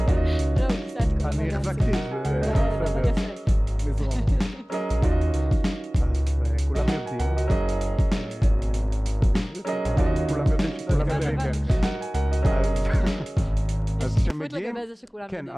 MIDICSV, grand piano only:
0, 0, Header, 1, 2, 480
1, 0, Start_track
1, 0, Tempo, 618557
1, 59, Time_signature, 4, 2, 24, 8
1, 11103, End_track
2, 0, Start_track
2, 0, Title_t, "Grand piano"
2, 0, Program_c, 0, 0
2, 0, Control_c, 0, 64, 127
2, 47, Note_on_c, 0, 51, 78
2, 55, Note_on_c, 0, 61, 79
2, 62, Note_on_c, 0, 65, 80
2, 69, Control_c, 0, 64, 0
2, 70, Note_on_c, 0, 66, 84
2, 78, Note_on_c, 0, 74, 75
2, 128, Note_off_c, 0, 74, 0
2, 128, Note_on_c, 0, 75, 90
2, 199, Control_c, 0, 64, 127
2, 703, Note_off_c, 0, 51, 0
2, 707, Note_off_c, 0, 61, 0
2, 711, Note_off_c, 0, 65, 0
2, 715, Note_off_c, 0, 66, 0
2, 743, Note_off_c, 0, 75, 0
2, 1396, Note_on_c, 0, 75, 66
2, 1401, Note_on_c, 0, 66, 58
2, 1492, Note_off_c, 0, 75, 0
2, 1495, Note_off_c, 0, 66, 0
2, 1505, Note_on_c, 0, 78, 72
2, 1510, Note_on_c, 0, 70, 60
2, 1637, Note_off_c, 0, 78, 0
2, 1639, Note_off_c, 0, 70, 0
2, 1639, Note_on_c, 0, 80, 72
2, 1734, Note_off_c, 0, 80, 0
2, 1744, Note_on_c, 0, 78, 69
2, 1749, Note_on_c, 0, 70, 59
2, 1876, Note_off_c, 0, 78, 0
2, 1877, Note_on_c, 0, 75, 66
2, 1878, Note_off_c, 0, 70, 0
2, 1882, Note_on_c, 0, 66, 55
2, 1963, Note_on_c, 0, 54, 84
2, 1971, Note_on_c, 0, 61, 77
2, 1979, Note_on_c, 0, 68, 78
2, 1983, Note_off_c, 0, 75, 0
2, 1986, Note_on_c, 0, 70, 75
2, 1989, Control_c, 0, 64, 0
2, 1994, Note_on_c, 0, 75, 107
2, 2109, Note_off_c, 0, 66, 0
2, 2113, Control_c, 0, 64, 127
2, 2621, Note_off_c, 0, 54, 0
2, 2625, Note_off_c, 0, 61, 0
2, 2629, Note_off_c, 0, 68, 0
2, 2633, Note_off_c, 0, 70, 0
2, 2636, Note_off_c, 0, 75, 0
2, 3645, Note_on_c, 0, 54, 83
2, 3653, Note_on_c, 0, 61, 77
2, 3661, Note_on_c, 0, 68, 81
2, 3668, Note_on_c, 0, 70, 86
2, 3676, Note_on_c, 0, 75, 98
2, 3825, Note_off_c, 0, 54, 0
2, 3829, Note_off_c, 0, 61, 0
2, 3833, Note_off_c, 0, 68, 0
2, 3837, Note_off_c, 0, 70, 0
2, 3841, Note_off_c, 0, 75, 0
2, 3887, Note_on_c, 0, 51, 80
2, 3895, Note_on_c, 0, 61, 78
2, 3903, Note_on_c, 0, 65, 79
2, 3909, Control_c, 0, 64, 0
2, 3910, Note_on_c, 0, 66, 83
2, 3918, Note_on_c, 0, 74, 75
2, 3968, Note_off_c, 0, 74, 0
2, 3968, Note_on_c, 0, 75, 88
2, 4061, Control_c, 0, 64, 127
2, 4543, Note_off_c, 0, 51, 0
2, 4547, Note_off_c, 0, 61, 0
2, 4551, Note_off_c, 0, 65, 0
2, 4554, Note_off_c, 0, 66, 0
2, 4583, Note_off_c, 0, 75, 0
2, 5235, Note_on_c, 0, 75, 67
2, 5240, Note_on_c, 0, 66, 59
2, 5331, Note_off_c, 0, 75, 0
2, 5334, Note_off_c, 0, 66, 0
2, 5344, Note_on_c, 0, 78, 74
2, 5349, Note_on_c, 0, 70, 60
2, 5476, Note_off_c, 0, 78, 0
2, 5478, Note_off_c, 0, 70, 0
2, 5478, Note_on_c, 0, 80, 71
2, 5573, Note_off_c, 0, 80, 0
2, 5581, Note_on_c, 0, 78, 72
2, 5586, Note_on_c, 0, 70, 57
2, 5714, Note_off_c, 0, 78, 0
2, 5715, Note_on_c, 0, 75, 64
2, 5717, Note_off_c, 0, 70, 0
2, 5720, Note_on_c, 0, 66, 57
2, 5802, Note_on_c, 0, 54, 91
2, 5810, Note_on_c, 0, 61, 78
2, 5818, Note_on_c, 0, 68, 79
2, 5821, Note_off_c, 0, 75, 0
2, 5825, Note_on_c, 0, 70, 79
2, 5829, Control_c, 0, 64, 0
2, 5833, Note_on_c, 0, 75, 106
2, 5948, Note_off_c, 0, 66, 0
2, 5957, Control_c, 0, 64, 127
2, 6460, Note_off_c, 0, 54, 0
2, 6464, Note_off_c, 0, 61, 0
2, 6468, Note_off_c, 0, 68, 0
2, 6472, Note_off_c, 0, 70, 0
2, 6476, Note_off_c, 0, 75, 0
2, 7486, Note_on_c, 0, 54, 89
2, 7493, Note_on_c, 0, 61, 81
2, 7501, Note_on_c, 0, 68, 80
2, 7508, Note_on_c, 0, 70, 84
2, 7516, Note_on_c, 0, 75, 104
2, 7665, Note_off_c, 0, 54, 0
2, 7669, Note_off_c, 0, 61, 0
2, 7673, Note_off_c, 0, 68, 0
2, 7677, Note_off_c, 0, 70, 0
2, 7681, Note_off_c, 0, 75, 0
2, 7727, Note_on_c, 0, 51, 80
2, 7735, Note_on_c, 0, 61, 81
2, 7742, Note_on_c, 0, 65, 83
2, 7750, Control_c, 0, 64, 0
2, 7750, Note_on_c, 0, 66, 85
2, 7757, Note_on_c, 0, 74, 79
2, 7807, Note_off_c, 0, 74, 0
2, 7808, Note_on_c, 0, 75, 96
2, 7874, Control_c, 0, 64, 127
2, 8383, Note_off_c, 0, 51, 0
2, 8387, Note_off_c, 0, 61, 0
2, 8390, Note_off_c, 0, 65, 0
2, 8394, Note_off_c, 0, 66, 0
2, 8423, Note_off_c, 0, 75, 0
2, 9075, Note_on_c, 0, 75, 69
2, 9080, Note_on_c, 0, 66, 61
2, 9171, Note_off_c, 0, 75, 0
2, 9174, Note_off_c, 0, 66, 0
2, 9184, Note_on_c, 0, 78, 76
2, 9189, Note_on_c, 0, 70, 63
2, 9316, Note_off_c, 0, 78, 0
2, 9318, Note_off_c, 0, 70, 0
2, 9319, Note_on_c, 0, 80, 72
2, 9413, Note_off_c, 0, 80, 0
2, 9423, Note_on_c, 0, 78, 73
2, 9428, Note_on_c, 0, 70, 64
2, 9555, Note_off_c, 0, 78, 0
2, 9556, Note_on_c, 0, 75, 68
2, 9558, Note_off_c, 0, 70, 0
2, 9561, Note_on_c, 0, 66, 58
2, 9642, Note_on_c, 0, 54, 88
2, 9649, Note_on_c, 0, 61, 84
2, 9657, Note_on_c, 0, 68, 84
2, 9661, Note_off_c, 0, 75, 0
2, 9665, Note_on_c, 0, 70, 80
2, 9668, Control_c, 0, 64, 0
2, 9672, Note_on_c, 0, 75, 108
2, 9788, Note_off_c, 0, 66, 0
2, 9808, Control_c, 0, 64, 127
2, 10300, Note_off_c, 0, 54, 0
2, 10304, Note_off_c, 0, 61, 0
2, 10308, Note_off_c, 0, 68, 0
2, 10312, Note_off_c, 0, 70, 0
2, 10316, Note_off_c, 0, 75, 0
2, 11103, End_track
0, 0, End_of_file